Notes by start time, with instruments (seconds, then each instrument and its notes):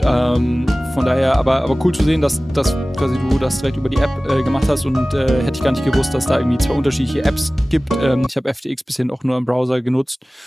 Already playing: grand piano F#5 F#6
0.03 fingered electric bass D#2, grand piano F#3 B3 D#4, kick, ride
0.35 fingered electric bass D#2, floor tom, ride
0.68 fingered electric bass D#2, grand piano F5 F6, kick, snare, clap, ride
1.00 fingered electric bass F2, grand piano D#5 D#6, floor tom, ride
1.34 fingered electric bass D#2, kick, ride
1.66 fingered electric bass D#2, grand piano F#3 B3 D#4, ride
1.99 fingered electric bass D#2, kick, snare, clap, ride
2.16 floor tom
2.32 fingered electric bass D#2, snare, ride
2.49 floor tom
2.64 fingered electric bass F#1, grand piano F#3 A#3 C#4 D#5 D#6, steel-string acoustic guitar A#3, kick, ride
2.97 fingered electric bass F#1, grand piano C#5 C#6, floor tom, ride
3.15 steel-string acoustic guitar C#4
3.31 fingered electric bass F#1, kick, snare, clap, ride
3.63 fingered electric bass G#1, floor tom, ride
3.96 fingered electric bass F#1, steel-string acoustic guitar C#4, grand piano C#5 C#6, kick, ride
4.29 fingered electric bass F#1, grand piano C#5 C#6, ride
4.46 steel-string acoustic guitar D#4, ride
4.62 fingered electric bass F#1, kick, snare, clap, ride
4.79 floor tom
4.95 fingered electric bass F#1, grand piano D#5 D#6, snare, ride
5.12 floor tom, ride
5.28 fingered electric bass D#2, grand piano F#3 A#3 D#4, steel-string acoustic guitar A#3, kick, ride
5.61 fingered electric bass D#2, grand piano D#5 D#6, floor tom, ride
5.77 steel-string acoustic guitar C#4
5.93 fingered electric bass D#2, grand piano F#5 F#6, kick, snare, clap, ride
6.26 fingered electric bass F2, grand piano A#3 D#4 F#4 D#5 D#6, floor tom, ride
6.59 fingered electric bass D#2, steel-string acoustic guitar C#4, kick, ride
6.92 fingered electric bass D#2, ride
7.09 steel-string acoustic guitar D#4
7.25 fingered electric bass D#2, kick, snare, clap, ride
7.42 floor tom
7.58 fingered electric bass C#2, kick, snare, ride
7.75 floor tom, ride
7.90 grand piano F3 G#3 C#4 C#5 C#6, steel-string acoustic guitar A#3, ride
8.23 fingered electric bass C#2, ride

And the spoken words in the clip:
Ähm, von daher, aber, aber cool zu sehen, dass, dass quasi du das direkt über die App äh, gemacht hast und äh, hätte ich gar nicht gewusst, dass da irgendwie zwei unterschiedliche Apps gibt. Ähm, ich habe FTX bisher auch nur im Browser genutzt